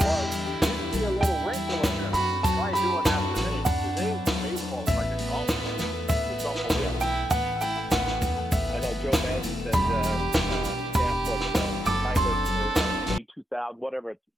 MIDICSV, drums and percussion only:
0, 0, Header, 1, 2, 480
1, 0, Start_track
1, 0, Key_signature, 1, "minor"
1, 0, Tempo, 607287
1, 6, Time_signature, 4, 2, 24, 8
1, 10417, End_track
2, 0, Start_track
2, 0, Title_t, "Drums"
2, 0, Note_on_c, 9, 82, 93
2, 7, Note_on_c, 9, 36, 117
2, 9, Note_on_c, 9, 49, 107
2, 79, Note_off_c, 9, 82, 0
2, 86, Note_off_c, 9, 36, 0
2, 88, Note_off_c, 9, 49, 0
2, 249, Note_on_c, 9, 46, 54
2, 250, Note_on_c, 9, 82, 80
2, 328, Note_off_c, 9, 46, 0
2, 329, Note_off_c, 9, 82, 0
2, 489, Note_on_c, 9, 36, 81
2, 490, Note_on_c, 9, 38, 115
2, 490, Note_on_c, 9, 46, 69
2, 496, Note_on_c, 9, 82, 94
2, 568, Note_off_c, 9, 36, 0
2, 569, Note_off_c, 9, 38, 0
2, 569, Note_off_c, 9, 46, 0
2, 575, Note_off_c, 9, 82, 0
2, 730, Note_on_c, 9, 46, 56
2, 740, Note_on_c, 9, 82, 69
2, 809, Note_off_c, 9, 46, 0
2, 819, Note_off_c, 9, 82, 0
2, 970, Note_on_c, 9, 36, 114
2, 971, Note_on_c, 9, 46, 68
2, 983, Note_on_c, 9, 82, 91
2, 1049, Note_off_c, 9, 36, 0
2, 1050, Note_off_c, 9, 46, 0
2, 1062, Note_off_c, 9, 82, 0
2, 1211, Note_on_c, 9, 46, 52
2, 1219, Note_on_c, 9, 82, 70
2, 1290, Note_off_c, 9, 46, 0
2, 1298, Note_off_c, 9, 82, 0
2, 1333, Note_on_c, 9, 38, 37
2, 1412, Note_off_c, 9, 38, 0
2, 1451, Note_on_c, 9, 36, 98
2, 1451, Note_on_c, 9, 38, 127
2, 1451, Note_on_c, 9, 46, 72
2, 1454, Note_on_c, 9, 82, 91
2, 1530, Note_off_c, 9, 36, 0
2, 1530, Note_off_c, 9, 38, 0
2, 1530, Note_off_c, 9, 46, 0
2, 1534, Note_off_c, 9, 82, 0
2, 1691, Note_on_c, 9, 46, 55
2, 1694, Note_on_c, 9, 82, 69
2, 1770, Note_off_c, 9, 46, 0
2, 1773, Note_off_c, 9, 82, 0
2, 1928, Note_on_c, 9, 46, 66
2, 1932, Note_on_c, 9, 36, 115
2, 1937, Note_on_c, 9, 82, 91
2, 2007, Note_off_c, 9, 46, 0
2, 2011, Note_off_c, 9, 36, 0
2, 2016, Note_off_c, 9, 82, 0
2, 2174, Note_on_c, 9, 46, 56
2, 2180, Note_on_c, 9, 82, 82
2, 2253, Note_off_c, 9, 46, 0
2, 2259, Note_off_c, 9, 82, 0
2, 2413, Note_on_c, 9, 82, 94
2, 2414, Note_on_c, 9, 36, 84
2, 2414, Note_on_c, 9, 38, 114
2, 2414, Note_on_c, 9, 46, 67
2, 2492, Note_off_c, 9, 82, 0
2, 2493, Note_off_c, 9, 36, 0
2, 2493, Note_off_c, 9, 38, 0
2, 2493, Note_off_c, 9, 46, 0
2, 2651, Note_on_c, 9, 82, 73
2, 2658, Note_on_c, 9, 38, 36
2, 2658, Note_on_c, 9, 46, 57
2, 2730, Note_off_c, 9, 82, 0
2, 2737, Note_off_c, 9, 38, 0
2, 2737, Note_off_c, 9, 46, 0
2, 2888, Note_on_c, 9, 82, 105
2, 2895, Note_on_c, 9, 36, 123
2, 2896, Note_on_c, 9, 46, 77
2, 2967, Note_off_c, 9, 82, 0
2, 2975, Note_off_c, 9, 36, 0
2, 2975, Note_off_c, 9, 46, 0
2, 3134, Note_on_c, 9, 46, 58
2, 3213, Note_off_c, 9, 46, 0
2, 3367, Note_on_c, 9, 82, 101
2, 3376, Note_on_c, 9, 36, 99
2, 3376, Note_on_c, 9, 38, 120
2, 3376, Note_on_c, 9, 46, 82
2, 3446, Note_off_c, 9, 82, 0
2, 3455, Note_off_c, 9, 36, 0
2, 3455, Note_off_c, 9, 38, 0
2, 3455, Note_off_c, 9, 46, 0
2, 3608, Note_on_c, 9, 82, 83
2, 3616, Note_on_c, 9, 46, 61
2, 3687, Note_off_c, 9, 82, 0
2, 3695, Note_off_c, 9, 46, 0
2, 3844, Note_on_c, 9, 82, 100
2, 3856, Note_on_c, 9, 46, 73
2, 3858, Note_on_c, 9, 36, 110
2, 3923, Note_off_c, 9, 82, 0
2, 3935, Note_off_c, 9, 46, 0
2, 3937, Note_off_c, 9, 36, 0
2, 4098, Note_on_c, 9, 46, 57
2, 4177, Note_off_c, 9, 46, 0
2, 4333, Note_on_c, 9, 82, 106
2, 4338, Note_on_c, 9, 36, 81
2, 4338, Note_on_c, 9, 38, 116
2, 4338, Note_on_c, 9, 46, 66
2, 4412, Note_off_c, 9, 82, 0
2, 4417, Note_off_c, 9, 36, 0
2, 4417, Note_off_c, 9, 38, 0
2, 4417, Note_off_c, 9, 46, 0
2, 4456, Note_on_c, 9, 38, 34
2, 4535, Note_off_c, 9, 38, 0
2, 4571, Note_on_c, 9, 82, 79
2, 4575, Note_on_c, 9, 38, 33
2, 4575, Note_on_c, 9, 46, 52
2, 4650, Note_off_c, 9, 82, 0
2, 4654, Note_off_c, 9, 38, 0
2, 4654, Note_off_c, 9, 46, 0
2, 4810, Note_on_c, 9, 82, 98
2, 4817, Note_on_c, 9, 46, 76
2, 4818, Note_on_c, 9, 36, 115
2, 4889, Note_off_c, 9, 82, 0
2, 4896, Note_off_c, 9, 46, 0
2, 4897, Note_off_c, 9, 36, 0
2, 5052, Note_on_c, 9, 82, 75
2, 5057, Note_on_c, 9, 46, 53
2, 5131, Note_off_c, 9, 82, 0
2, 5136, Note_off_c, 9, 46, 0
2, 5177, Note_on_c, 9, 38, 35
2, 5256, Note_off_c, 9, 38, 0
2, 5293, Note_on_c, 9, 82, 93
2, 5295, Note_on_c, 9, 38, 123
2, 5295, Note_on_c, 9, 46, 75
2, 5298, Note_on_c, 9, 36, 99
2, 5372, Note_off_c, 9, 82, 0
2, 5374, Note_off_c, 9, 38, 0
2, 5374, Note_off_c, 9, 46, 0
2, 5377, Note_off_c, 9, 36, 0
2, 5536, Note_on_c, 9, 82, 78
2, 5537, Note_on_c, 9, 46, 51
2, 5615, Note_off_c, 9, 82, 0
2, 5617, Note_off_c, 9, 46, 0
2, 5772, Note_on_c, 9, 46, 69
2, 5774, Note_on_c, 9, 82, 96
2, 5777, Note_on_c, 9, 36, 110
2, 5851, Note_off_c, 9, 46, 0
2, 5853, Note_off_c, 9, 82, 0
2, 5856, Note_off_c, 9, 36, 0
2, 6015, Note_on_c, 9, 82, 77
2, 6017, Note_on_c, 9, 46, 49
2, 6094, Note_off_c, 9, 82, 0
2, 6096, Note_off_c, 9, 46, 0
2, 6251, Note_on_c, 9, 82, 93
2, 6257, Note_on_c, 9, 36, 80
2, 6257, Note_on_c, 9, 38, 105
2, 6257, Note_on_c, 9, 46, 68
2, 6330, Note_off_c, 9, 82, 0
2, 6336, Note_off_c, 9, 36, 0
2, 6336, Note_off_c, 9, 38, 0
2, 6336, Note_off_c, 9, 46, 0
2, 6377, Note_on_c, 9, 38, 36
2, 6456, Note_off_c, 9, 38, 0
2, 6496, Note_on_c, 9, 36, 84
2, 6496, Note_on_c, 9, 82, 74
2, 6497, Note_on_c, 9, 46, 55
2, 6575, Note_off_c, 9, 82, 0
2, 6576, Note_off_c, 9, 36, 0
2, 6576, Note_off_c, 9, 46, 0
2, 6731, Note_on_c, 9, 82, 96
2, 6733, Note_on_c, 9, 46, 72
2, 6735, Note_on_c, 9, 36, 118
2, 6810, Note_off_c, 9, 82, 0
2, 6812, Note_off_c, 9, 46, 0
2, 6814, Note_off_c, 9, 36, 0
2, 6974, Note_on_c, 9, 82, 71
2, 6977, Note_on_c, 9, 46, 57
2, 7053, Note_off_c, 9, 82, 0
2, 7056, Note_off_c, 9, 46, 0
2, 7217, Note_on_c, 9, 36, 92
2, 7217, Note_on_c, 9, 38, 121
2, 7217, Note_on_c, 9, 46, 80
2, 7218, Note_on_c, 9, 82, 95
2, 7296, Note_off_c, 9, 36, 0
2, 7296, Note_off_c, 9, 38, 0
2, 7296, Note_off_c, 9, 46, 0
2, 7297, Note_off_c, 9, 82, 0
2, 7455, Note_on_c, 9, 82, 76
2, 7457, Note_on_c, 9, 46, 59
2, 7534, Note_off_c, 9, 82, 0
2, 7536, Note_off_c, 9, 46, 0
2, 7687, Note_on_c, 9, 82, 97
2, 7691, Note_on_c, 9, 46, 74
2, 7695, Note_on_c, 9, 36, 118
2, 7766, Note_off_c, 9, 82, 0
2, 7770, Note_off_c, 9, 46, 0
2, 7774, Note_off_c, 9, 36, 0
2, 7930, Note_on_c, 9, 82, 78
2, 7931, Note_on_c, 9, 46, 56
2, 8009, Note_off_c, 9, 82, 0
2, 8010, Note_off_c, 9, 46, 0
2, 8163, Note_on_c, 9, 82, 89
2, 8176, Note_on_c, 9, 36, 77
2, 8176, Note_on_c, 9, 38, 108
2, 8176, Note_on_c, 9, 46, 72
2, 8242, Note_off_c, 9, 82, 0
2, 8255, Note_off_c, 9, 36, 0
2, 8255, Note_off_c, 9, 38, 0
2, 8255, Note_off_c, 9, 46, 0
2, 8299, Note_on_c, 9, 38, 37
2, 8378, Note_off_c, 9, 38, 0
2, 8411, Note_on_c, 9, 82, 72
2, 8417, Note_on_c, 9, 46, 54
2, 8490, Note_off_c, 9, 82, 0
2, 8496, Note_off_c, 9, 46, 0
2, 8644, Note_on_c, 9, 82, 90
2, 8655, Note_on_c, 9, 36, 120
2, 8657, Note_on_c, 9, 46, 70
2, 8723, Note_off_c, 9, 82, 0
2, 8734, Note_off_c, 9, 36, 0
2, 8736, Note_off_c, 9, 46, 0
2, 8892, Note_on_c, 9, 82, 69
2, 8895, Note_on_c, 9, 46, 53
2, 8971, Note_off_c, 9, 82, 0
2, 8974, Note_off_c, 9, 46, 0
2, 9013, Note_on_c, 9, 38, 38
2, 9092, Note_off_c, 9, 38, 0
2, 9128, Note_on_c, 9, 38, 119
2, 9128, Note_on_c, 9, 46, 77
2, 9129, Note_on_c, 9, 82, 86
2, 9132, Note_on_c, 9, 36, 92
2, 9207, Note_off_c, 9, 38, 0
2, 9207, Note_off_c, 9, 46, 0
2, 9208, Note_off_c, 9, 82, 0
2, 9211, Note_off_c, 9, 36, 0
2, 9369, Note_on_c, 9, 82, 72
2, 9371, Note_on_c, 9, 46, 55
2, 9448, Note_off_c, 9, 82, 0
2, 9450, Note_off_c, 9, 46, 0
2, 9606, Note_on_c, 9, 82, 84
2, 9610, Note_on_c, 9, 46, 66
2, 9611, Note_on_c, 9, 36, 106
2, 9685, Note_off_c, 9, 82, 0
2, 9689, Note_off_c, 9, 46, 0
2, 9690, Note_off_c, 9, 36, 0
2, 9842, Note_on_c, 9, 82, 73
2, 9847, Note_on_c, 9, 46, 51
2, 9921, Note_off_c, 9, 82, 0
2, 9926, Note_off_c, 9, 46, 0
2, 10083, Note_on_c, 9, 82, 89
2, 10085, Note_on_c, 9, 38, 107
2, 10085, Note_on_c, 9, 46, 71
2, 10087, Note_on_c, 9, 36, 84
2, 10162, Note_off_c, 9, 82, 0
2, 10164, Note_off_c, 9, 38, 0
2, 10164, Note_off_c, 9, 46, 0
2, 10166, Note_off_c, 9, 36, 0
2, 10327, Note_on_c, 9, 38, 35
2, 10327, Note_on_c, 9, 46, 56
2, 10406, Note_off_c, 9, 38, 0
2, 10406, Note_off_c, 9, 46, 0
2, 10417, End_track
0, 0, End_of_file